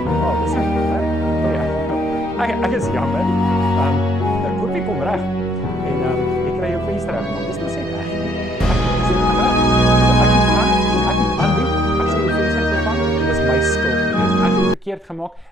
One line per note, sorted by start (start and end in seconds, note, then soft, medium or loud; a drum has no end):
0.00 0.11 B2 medium
0.00 0.11 F#3 soft
0.00 0.12 F#3 medium
0.00 1.70 B3 medium
0.00 0.10 D#4 medium
0.00 0.11 F#4 medium
0.00 0.12 F#4 medium
0.00 0.11 B4 medium
0.00 0.12 B4 medium
0.00 0.11 D#5 medium
0.00 0.97 D#5 medium
0.00 0.12 B5 medium
0.06 2.76 D#2 medium
0.06 2.77 D#2 medium
0.06 2.85 D#3 medium
0.06 0.97 G3 medium
0.06 0.97 D#4 medium
0.06 0.99 G4 medium
0.06 0.52 A#4 medium
0.06 0.54 A#5 loud
0.29 2.57 D#4 medium
0.29 0.67 A#4 medium
0.51 0.98 G3 medium
0.51 0.90 G3 medium
0.51 2.34 A#4 medium
0.51 1.01 G5 loud
0.76 2.10 G4 medium
0.76 1.12 A#4 medium
0.97 1.87 D#3 medium
0.97 1.88 G3 medium
0.97 1.43 D#4 medium
0.97 1.35 D#4 medium
0.97 1.88 G4 medium
0.97 1.88 D#5 medium
0.97 1.90 D#5 loud
1.21 1.58 A#4 medium
1.21 1.65 A#5 medium
1.43 1.89 C#4 medium
1.43 1.81 G4 medium
1.43 2.85 G5 medium
1.67 2.04 A#4 medium
1.67 4.19 A#5 medium
1.88 2.35 G3 medium
1.88 2.81 A#3 medium
1.88 2.81 D#4 medium
1.88 2.26 D#4 medium
1.88 2.81 G4 medium
1.88 2.85 D#5 medium
1.88 2.35 G5 medium
2.12 2.85 G4 soft
2.12 2.49 A#4 medium
2.35 2.72 G3 soft
2.35 3.49 A#4 medium
2.35 2.82 A#4 medium
2.35 2.80 A#5 medium
2.58 2.85 D#4 medium
2.58 2.82 A#4 medium
2.81 5.60 F#1 medium
2.81 5.67 F#2 medium
2.81 5.60 F#2 medium
2.81 4.63 F#3 medium
2.81 4.17 A#3 loud
2.81 4.63 C#4 medium
2.81 4.64 F#4 medium
2.81 3.93 A#5 loud
3.04 5.39 F#3 medium
3.04 3.41 A#4 medium
3.28 3.64 F#3 medium
3.28 5.14 C#4 medium
3.50 4.90 A#4 medium
3.50 3.87 A#4 medium
3.73 4.11 C#4 soft
3.73 4.67 F#4 medium
3.97 4.34 A#4 soft
3.97 4.43 C#5 medium
4.20 4.68 G#3 medium
4.20 4.58 F#4 medium
4.20 4.67 G#5 medium
4.20 5.68 A#5 medium
4.43 4.81 A#4 soft
4.43 5.68 C#5 soft
4.66 5.61 F#3 medium
4.66 5.47 F#3 medium
4.66 5.05 C#4 medium
4.66 5.62 C#4 medium
4.66 5.68 F#4 soft
4.66 5.62 F#4 medium
4.66 5.33 F#5 medium
4.91 5.30 A#4 soft
4.91 5.68 A#4 soft
5.14 5.54 F#3 soft
5.14 5.68 C#4 soft
5.39 5.68 F#3 soft
5.39 5.64 A#4 soft
5.62 8.38 E1 medium
5.62 6.51 E2 medium
5.62 8.56 E2 medium
5.62 8.64 E2 medium
5.62 6.59 G3 medium
5.62 6.59 E4 medium
5.62 6.59 F#4 medium
5.62 6.60 B4 medium
5.62 6.63 F#5 medium
5.89 8.64 E3 soft
5.89 6.27 B4 soft
6.13 6.51 G3 soft
6.13 8.10 E4 soft
6.36 6.75 B4 soft
6.36 7.84 B4 soft
6.60 7.06 E2 medium
6.60 7.09 E3 soft
6.60 7.08 E4 medium
6.60 7.00 E4 soft
6.60 8.35 G4 medium
6.60 7.59 G4 soft
6.60 7.09 B4 medium
6.60 7.59 E5 medium
6.86 7.25 B4 soft
6.86 8.64 G5 soft
7.07 7.59 G2 medium
7.07 7.54 C#3 medium
7.07 7.49 G4 soft
7.07 7.55 C#5 medium
7.07 10.00 B5 soft
7.35 7.74 B4 soft
7.57 8.09 F#2 medium
7.57 8.59 E3 medium
7.57 8.00 E4 soft
7.57 8.64 G4 soft
7.57 8.60 D#5 medium
7.85 9.31 B4 soft
7.85 8.25 B4 soft
8.10 8.59 E2 medium
8.10 8.50 G3 soft
8.10 8.64 E4 soft
8.37 8.64 G3 soft
8.37 8.61 B4 soft
8.59 11.34 B1 medium
8.59 9.96 B2 loud
8.59 11.34 B2 medium
8.59 11.42 B2 medium
8.59 11.33 G#3 loud
8.59 11.34 D#4 medium
8.59 11.34 F#4 medium
8.59 11.38 G#5 loud
8.59 11.35 G#5 loud
8.59 10.42 D#6 loud
8.59 concert bass drum medium
8.59 crash medium
8.85 11.16 F#3 medium
8.85 9.22 B4 medium
9.09 9.46 F#3 medium
9.09 10.92 D#4 medium
9.32 10.70 B4 medium
9.32 9.69 B4 medium
9.54 9.91 D#4 medium
9.54 10.46 F#4 medium
9.77 10.14 B4 medium
9.77 10.23 D#5 medium
10.01 10.37 F#4 medium
10.01 11.41 B5 medium
10.24 10.60 B4 medium
10.47 10.83 D#4 medium
10.47 11.41 F#4 medium
10.47 10.94 B5 medium
10.71 11.06 B4 medium
10.71 11.42 B4 medium
10.93 11.29 F#3 medium
10.93 11.61 D#4 medium
10.93 11.40 C#6 medium
11.17 11.42 F#3 medium
11.17 11.38 B4 medium
11.37 14.10 D#2 medium
11.37 14.11 D#2 medium
11.37 14.18 D#3 medium
11.37 12.05 G3 medium
11.37 14.74 A#3 medium
11.37 14.10 G4 medium
11.37 12.06 G5 medium
11.37 12.05 G5 medium
11.37 12.30 D#6 medium
11.62 13.91 D#4 soft
11.62 11.97 A#4 medium
11.84 12.20 G3 medium
11.84 13.66 A#4 medium
12.06 12.28 E3 medium
12.06 13.42 G4 medium
12.06 12.43 A#4 medium
12.06 12.29 E5 medium
12.28 12.75 D#3 medium
12.28 12.65 D#4 medium
12.28 12.73 D#5 loud
12.28 12.74 D#5 medium
12.28 13.19 D#5 medium
12.28 12.89 G6 medium
12.53 12.88 A#4 medium
12.53 12.97 A#5 medium
12.74 13.12 G4 medium
12.74 13.19 C#5 loud
12.74 13.20 C#5 medium
12.74 14.18 G5 medium
12.78 13.21 C#3 medium
12.98 13.35 A#4 medium
12.98 14.74 A#5 medium
13.19 13.57 D#4 medium
13.19 14.13 D#5 medium
13.19 14.14 D#5 medium
13.19 14.18 D#5 medium
13.19 14.14 G6 medium
13.23 14.14 D#3 medium
13.43 14.18 G4 medium
13.43 13.82 A#4 medium
13.68 14.06 G3 soft
13.68 14.74 A#4 medium
13.92 14.18 D#4 medium
13.92 14.15 A#4 medium
14.13 14.74 F#1 medium
14.13 14.74 F#2 medium
14.13 14.74 G#3 loud
14.13 14.74 F#4 medium
14.13 14.74 G#5 loud
14.13 14.60 D#6 medium
14.18 14.74 F#2 medium
14.38 14.74 F#3 soft
14.38 14.74 A#4 medium
14.58 14.74 F#3 medium
14.58 14.74 C#4 medium
14.58 14.74 C#6 medium